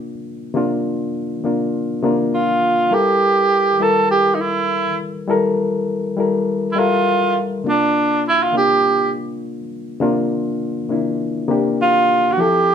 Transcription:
Already playing: C3 A#3 D4 F4
0.54 C3 A#3 D4 F4
1.44 C3 A#3 D4 F4
2.02 C3 A#3 D4 F4
2.34 F4
2.90 G3 E4 G4 A4 A#4
3.79 G3 E4 A4 A#4
4.11 G4
4.35 D#4
4.41 E4
5.27 G3 E4 A4 A#4
6.17 G3 E4 A4 A#4
6.72 G3 E4
6.76 F4 A4 A#4 E5
7.64 C3 A#3 D4 F4
7.69 D4
8.28 E4
8.43 F4
8.52 C3 A#3 D4 F4
8.57 G4
10.00 C3 A#3 D4 F4
10.89 C3 A#3 D4 E4
11.48 C3 A#3 D4 G4
11.82 F4
12.32 F#4
12.37 F3 C4 E4 G4 A4

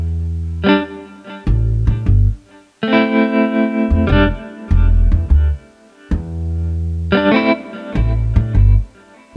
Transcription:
Already playing: E2
0.64 G3 B3
0.69 D4
1.47 A1
1.87 A2
2.06 G1
2.83 A3
2.88 C4
2.93 E4
3.90 E2
4.07 E1 G3 B3
4.12 D4
4.71 E1
5.12 E2
5.30 D2
6.11 E2
7.12 G3 B3
7.17 D4
7.31 A3 C4
7.36 E4
7.95 A1
8.36 A2
8.55 G1

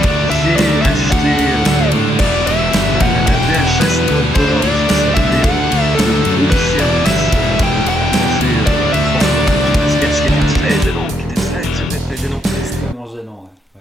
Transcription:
0.00 D3 A3 D5, kick, ride
0.04 D2 D4
0.30 D2 D3 A3 D4 E5, ride
0.56 D2 D3 A3 D4 D5, snare, ride
0.82 C2 D3 E5, kick, ride
0.86 A3 D4
1.11 D2 D3 A3 D4 F#5, kick, ride
1.39 D2 D3 A3 D4, ride
1.65 D2 D3 A3 D4, snare, ride
1.92 A2 D3 A3 D4, ride
2.19 E1 E2 B2 E3 D5, kick, crash
2.47 E1 E2 B2 E3 E5, ride
2.73 G1 E2 B2 E3, snare, ride
3.00 E1 E2 B2 E3 F#5, kick, ride
3.26 E1 E2 B2 G5, kick, ride
3.31 E3
3.42 snare
3.54 E1 E2 B2 E3, ride
3.67 F#5
3.80 E2 B4, snare, ride
3.84 E2 B2 E3
4.08 D2 E2 B2, ride
4.12 E3
4.35 D2 D3 A3 D4 C5, kick, ride
4.60 D2 D3 D5, ride
4.64 A3 D4
4.89 D2 D3 A3 D4, snare, ride
5.14 C2 D3 A3 E5, kick, ride
5.19 D4
5.31 snare
5.43 D2 D3 A3 D4 F#5, kick, ride
5.70 D2 D3 A3 D4, ride
5.95 D2 D3 A4, ride
5.99 A3 D4, snare
6.25 F#2 D3 A3 D4, ride
6.50 E1 E2 B4, kick, ride
6.54 B2 E3
6.78 E1 E2 B2 E3 D5, ride
7.05 G1 E2 B2 E3 E5, snare, ride
7.32 E1 E2 B2 E3, kick, ride
7.59 E1 E2 B2 E3 G5, kick, ride
7.85 E1 E2 B2 E3 G5, ride
8.12 E2 B2 E3, snare, ride
8.39 D2 E2 B2 E3, ride
8.65 D2 D3 A3 D4 D5, kick, ride
8.92 D2 D3 A3 D4 E5, ride
9.20 D2 D3 A3 D4 D5, snare, ride
9.47 C2 D3 A3 D4 D5, kick, ride
9.74 D2 D3 A3 D4, kick, ride
9.89 snare
10.01 D2 D3 A3 D4, ride
10.28 D2 D3 A3 D4, kick
10.42 kick
10.55 D#2 D3 A3 D4, kick
10.70 snare
10.82 E1 E2 B2 E3, kick, closed hi-hat
11.09 E1, closed hi-hat
11.36 E1, snare, closed hi-hat
11.63 E1 E2 B2 E3, closed hi-hat
11.90 E1, closed hi-hat
12.17 E1, closed hi-hat
12.44 E1, snare, closed hi-hat
12.71 E1, closed hi-hat

